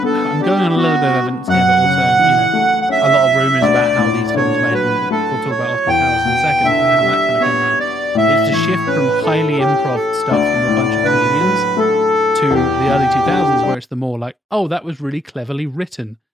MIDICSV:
0, 0, Header, 1, 3, 480
1, 0, Start_track
1, 0, Tempo, 720288
1, 982, Time_signature, 3, 2, 24, 8
1, 2895, Tempo, 759494
1, 5295, Tempo, 726392
1, 7695, Tempo, 751880
1, 8954, End_track
2, 0, Start_track
2, 0, Title_t, "Accordion"
2, 0, Program_c, 0, 21
2, 34, Note_on_c, 0, 69, 58
2, 275, Note_off_c, 0, 69, 0
2, 280, Note_on_c, 0, 67, 58
2, 447, Note_off_c, 0, 67, 0
2, 457, Note_on_c, 0, 67, 39
2, 501, Note_off_c, 0, 67, 0
2, 516, Note_on_c, 0, 66, 65
2, 845, Note_off_c, 0, 66, 0
2, 995, Note_on_c, 0, 78, 77
2, 1862, Note_off_c, 0, 78, 0
2, 1876, Note_on_c, 0, 78, 49
2, 1923, Note_off_c, 0, 78, 0
2, 1942, Note_on_c, 0, 76, 78
2, 2410, Note_on_c, 0, 74, 75
2, 2428, Note_off_c, 0, 76, 0
2, 2841, Note_off_c, 0, 74, 0
2, 2851, Note_on_c, 0, 74, 51
2, 2895, Note_off_c, 0, 74, 0
2, 2907, Note_on_c, 0, 73, 66
2, 3144, Note_off_c, 0, 73, 0
2, 3147, Note_on_c, 0, 71, 64
2, 3365, Note_off_c, 0, 71, 0
2, 3382, Note_on_c, 0, 69, 58
2, 3629, Note_on_c, 0, 73, 51
2, 3630, Note_off_c, 0, 69, 0
2, 3870, Note_on_c, 0, 79, 72
2, 3873, Note_off_c, 0, 73, 0
2, 4352, Note_on_c, 0, 76, 74
2, 4363, Note_off_c, 0, 79, 0
2, 4834, Note_on_c, 0, 73, 67
2, 4841, Note_off_c, 0, 76, 0
2, 5072, Note_off_c, 0, 73, 0
2, 5077, Note_on_c, 0, 74, 60
2, 5310, Note_off_c, 0, 74, 0
2, 5316, Note_on_c, 0, 76, 74
2, 5552, Note_off_c, 0, 76, 0
2, 5552, Note_on_c, 0, 73, 69
2, 5778, Note_on_c, 0, 71, 66
2, 5784, Note_off_c, 0, 73, 0
2, 5991, Note_off_c, 0, 71, 0
2, 6016, Note_on_c, 0, 69, 61
2, 6183, Note_off_c, 0, 69, 0
2, 6193, Note_on_c, 0, 69, 43
2, 6239, Note_off_c, 0, 69, 0
2, 6250, Note_on_c, 0, 67, 69
2, 6490, Note_on_c, 0, 69, 62
2, 6493, Note_off_c, 0, 67, 0
2, 6734, Note_on_c, 0, 74, 73
2, 6736, Note_off_c, 0, 69, 0
2, 7216, Note_on_c, 0, 71, 82
2, 7230, Note_off_c, 0, 74, 0
2, 7705, Note_on_c, 0, 69, 64
2, 7710, Note_off_c, 0, 71, 0
2, 8181, Note_on_c, 0, 67, 63
2, 8184, Note_off_c, 0, 69, 0
2, 8954, Note_off_c, 0, 67, 0
2, 8954, End_track
3, 0, Start_track
3, 0, Title_t, "Felt piano"
3, 0, Program_c, 1, 0
3, 0, Control_c, 1, 64, 127
3, 0, Note_on_c, 1, 43, 49
3, 0, Note_on_c, 1, 50, 39
3, 20, Note_on_c, 1, 59, 40
3, 269, Note_on_c, 1, 62, 38
3, 496, Note_off_c, 1, 59, 0
3, 506, Note_on_c, 1, 59, 45
3, 716, Note_off_c, 1, 50, 0
3, 956, Note_off_c, 1, 43, 0
3, 966, Note_off_c, 1, 62, 0
3, 971, Note_off_c, 1, 59, 0
3, 984, Note_on_c, 1, 42, 51
3, 990, Control_c, 1, 64, 0
3, 1108, Control_c, 1, 64, 127
3, 1226, Note_on_c, 1, 49, 37
3, 1461, Note_on_c, 1, 52, 41
3, 1688, Note_on_c, 1, 57, 40
3, 1925, Note_on_c, 1, 61, 49
3, 2140, Note_off_c, 1, 49, 0
3, 2380, Note_off_c, 1, 42, 0
3, 2382, Note_off_c, 1, 52, 0
3, 2383, Note_off_c, 1, 57, 0
3, 2391, Note_off_c, 1, 61, 0
3, 2412, Note_on_c, 1, 38, 56
3, 2414, Control_c, 1, 64, 0
3, 2517, Control_c, 1, 64, 127
3, 2650, Note_on_c, 1, 45, 40
3, 2892, Note_on_c, 1, 50, 40
3, 3129, Note_on_c, 1, 54, 38
3, 3376, Note_on_c, 1, 57, 39
3, 3594, Note_off_c, 1, 45, 0
3, 3835, Note_off_c, 1, 50, 0
3, 3838, Note_off_c, 1, 54, 0
3, 3839, Note_off_c, 1, 38, 0
3, 3848, Note_off_c, 1, 57, 0
3, 3859, Note_on_c, 1, 40, 47
3, 3870, Control_c, 1, 64, 0
3, 3995, Control_c, 1, 64, 127
3, 4100, Note_on_c, 1, 47, 38
3, 4345, Note_on_c, 1, 50, 39
3, 4582, Note_on_c, 1, 55, 38
3, 4826, Note_on_c, 1, 59, 39
3, 5033, Note_off_c, 1, 47, 0
3, 5268, Note_off_c, 1, 40, 0
3, 5270, Note_off_c, 1, 50, 0
3, 5271, Note_off_c, 1, 55, 0
3, 5282, Note_off_c, 1, 59, 0
3, 5300, Note_on_c, 1, 45, 53
3, 5302, Control_c, 1, 64, 0
3, 5414, Control_c, 1, 64, 127
3, 5545, Note_on_c, 1, 52, 39
3, 5776, Note_on_c, 1, 61, 41
3, 6008, Note_on_c, 1, 64, 37
3, 6236, Note_off_c, 1, 61, 0
3, 6246, Note_on_c, 1, 61, 49
3, 6460, Note_off_c, 1, 52, 0
3, 6701, Note_off_c, 1, 45, 0
3, 6706, Note_off_c, 1, 64, 0
3, 6713, Note_off_c, 1, 61, 0
3, 6727, Note_on_c, 1, 38, 59
3, 6734, Control_c, 1, 64, 0
3, 6828, Control_c, 1, 64, 127
3, 6973, Note_on_c, 1, 45, 47
3, 7207, Note_on_c, 1, 50, 46
3, 7452, Note_on_c, 1, 54, 45
3, 7691, Note_on_c, 1, 57, 47
3, 7904, Note_off_c, 1, 45, 0
3, 8137, Note_off_c, 1, 50, 0
3, 8140, Note_off_c, 1, 38, 0
3, 8143, Note_off_c, 1, 54, 0
3, 8149, Note_off_c, 1, 57, 0
3, 8160, Note_on_c, 1, 40, 53
3, 8173, Control_c, 1, 64, 0
3, 8278, Control_c, 1, 64, 127
3, 8399, Note_on_c, 1, 47, 37
3, 8644, Note_on_c, 1, 50, 41
3, 8881, Note_on_c, 1, 55, 37
3, 8881, Note_on_c, 1, 74, 47
3, 8954, Note_off_c, 1, 40, 0
3, 8954, Note_off_c, 1, 47, 0
3, 8954, Note_off_c, 1, 50, 0
3, 8954, Note_off_c, 1, 55, 0
3, 8954, Note_off_c, 1, 74, 0
3, 8954, End_track
0, 0, End_of_file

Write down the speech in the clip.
I'm going on a little bit of evidence here, but also you know a lot of rumors about how these films made, and we'll, we'll talk about Austin Powers in a second and how that kind of came around. It's the shift from highly improv stuff from a bunch of comedians to the early 2000s, where it's the more like, oh, that was really cleverly written.